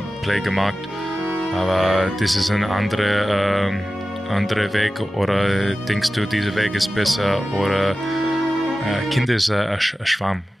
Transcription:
0.02 grand piano C#2, cello A#3, violin A#4, viola A#4
0.31 grand piano F#3 F#4 A#4, cello B3
0.61 cello C#4
0.76 cello D#4
0.88 cello E4, viola G#4, violin A#4
1.17 grand piano F#3 F#4 A#4, viola F#4
1.47 viola E4
1.75 grand piano D#2, viola D#4, cello F#4, violin B4
2.04 grand piano F#3 F#4 B4, cello B3
2.35 cello C#4
2.62 grand piano E2, cello B3, viola G#4, violin C#5
2.91 cello A#3, grand piano C#4 E4 G#4
3.23 cello G#3
3.50 grand piano F#2, cello A#3, viola F#4, violin C#5
3.80 grand piano C#4 F#4
4.40 viola F#4
4.69 grand piano C#4 F#4, viola G#4
4.99 viola A#4
5.29 grand piano B1, cello F#3, viola D#4, violin D#5
5.59 cello G#3, grand piano B3 D#4 F#4
5.75 cello B3
5.90 cello A#3
6.18 cello B3, violin D#5
6.47 cello F#3, grand piano B3 D#4 F#4
6.78 cello G#3
7.06 grand piano C#2, cello A#3, violin A#4
7.35 grand piano A#3 C#4 F#4, cello B3
7.52 cello D#4
7.65 cello C#4
7.81 cello D#4
7.94 viola C#4, cello E4, violin A#4
8.23 grand piano A#3 C#4 F#4
8.67 cello C#4
8.80 grand piano C#2, cello D#4, violin A#4, viola A#4
9.10 grand piano A#3 E4 A#4, cello C#4

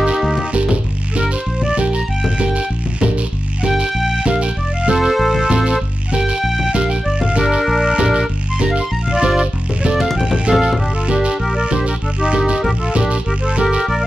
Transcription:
Already playing: trumpet A#3, nylon-string guitar D4 G4 A#4, accordion D#4 G4
0.07 short guiro
0.22 fingered electric bass D2, long guiro
0.38 high conga
0.53 fingered electric bass G1, nylon-string guitar D4 G4 A#4, short guiro
0.69 low conga, short guiro
0.84 fingered electric bass G1, long guiro
1.12 nylon-string guitar D4 G4, accordion A4, high conga, short guiro
1.16 nylon-string guitar A#4, accordion A#4
1.31 accordion C5, short guiro
1.46 fingered electric bass A#1, long guiro
1.62 accordion D5, high conga
1.77 fingered electric bass A#1, nylon-string guitar D4 G4 A#4, accordion G5, high conga, short guiro
1.93 accordion A#5, short guiro
2.08 fingered electric bass G1, accordion G5, long guiro
2.24 low conga
2.39 nylon-string guitar D4 G4 A#4, high conga, short guiro
2.55 short guiro
2.70 fingered electric bass A#1, long guiro
2.86 high conga
3.01 fingered electric bass A#1, nylon-string guitar D4 G4 A#4, high conga, low conga, short guiro
3.17 short guiro
3.32 fingered electric bass G1, long guiro
3.60 nylon-string guitar D4 G4 A#4, accordion F#5, high conga
3.64 accordion G5, short guiro
3.79 short guiro
3.95 fingered electric bass A#1, long guiro
4.25 fingered electric bass A#1, nylon-string guitar D4 G4 A#4, accordion F5, high conga, short guiro
4.41 accordion G5, short guiro
4.57 fingered electric bass F1, accordion D5, long guiro
4.73 accordion F5
4.87 nylon-string guitar C4 F4 A4, accordion A4 C5, high conga, short guiro
5.04 short guiro
5.19 fingered electric bass A1, long guiro
5.35 high conga
5.50 fingered electric bass A1, nylon-string guitar C4 F4 A4, high conga, low conga, short guiro
5.66 short guiro
5.81 fingered electric bass G1, long guiro
6.08 accordion F#5
6.12 nylon-string guitar D4 G4 A#4, accordion G5, high conga, short guiro
6.28 short guiro
6.43 fingered electric bass A#1, long guiro
6.59 high conga
6.74 fingered electric bass A#1, nylon-string guitar D4 G4 A#4, accordion F5, high conga, short guiro
6.89 accordion G5, short guiro
7.05 fingered electric bass G1, accordion D5, long guiro
7.20 accordion F5, low conga
7.35 accordion D4 A#4, nylon-string guitar D4 G4 A#4, high conga, short guiro
7.52 short guiro
7.67 fingered electric bass A#1, long guiro
7.98 fingered electric bass A#1, nylon-string guitar D4 G4 A#4, high conga, low conga, short guiro
8.14 short guiro
8.30 fingered electric bass G1, long guiro
8.50 accordion C6
8.59 nylon-string guitar D4 G4 A#4, accordion A#5, high conga, short guiro
8.71 accordion F5
8.76 short guiro
8.81 accordion C6
8.91 fingered electric bass A#1, accordion A#5, long guiro
9.02 accordion F5
9.07 high conga
9.12 accordion F4 D5
9.22 fingered electric bass G1, nylon-string guitar D4 G4 C5, high conga, short guiro
9.38 short guiro
9.53 fingered electric bass F1, long guiro
9.69 low conga
9.81 nylon-string guitar C4, accordion C#5, short guiro
9.85 nylon-string guitar F4 A4, accordion D5, high conga
10.00 accordion F5, high conga, short guiro
10.11 high conga
10.15 fingered electric bass A1, accordion G5, long guiro
10.20 low conga
10.31 low conga
10.46 fingered electric bass A1, nylon-string guitar C4 F4 A4, accordion A4 F5, short guiro
10.52 low conga
10.62 short guiro
10.73 low conga
10.77 fingered electric bass G1, accordion D4 G4, long guiro
10.93 accordion F4 A4
11.08 nylon-string guitar D4 G4 A#4, accordion D4 G4, high conga, short guiro
11.24 short guiro
11.39 fingered electric bass A#1, accordion G4 A#4, long guiro
11.55 accordion A#4 D5
11.71 fingered electric bass A#1, nylon-string guitar D4 G4 A#4, accordion G4 C5, high conga, short guiro
11.86 accordion G4 A#4, short guiro
12.02 fingered electric bass G1, accordion D4 A4, long guiro
12.18 accordion D#4 G4
12.32 nylon-string guitar D4 G4 A#4, high conga, short guiro
12.48 high conga, short guiro
12.63 fingered electric bass A#1, accordion G4 A#4, low conga, long guiro
12.79 accordion F4 A4
12.95 fingered electric bass A#1, nylon-string guitar D4 G4 A#4, accordion D4 G4, high conga, low conga, short guiro
13.10 short guiro
13.26 fingered electric bass G1, accordion G4 A#4, long guiro
13.41 accordion A4 C5
13.56 nylon-string guitar D4 G4 A4, accordion G4 A#4, high conga, short guiro
13.73 short guiro
13.87 fingered electric bass A#1, accordion A#4 D5, long guiro
14.03 accordion F5

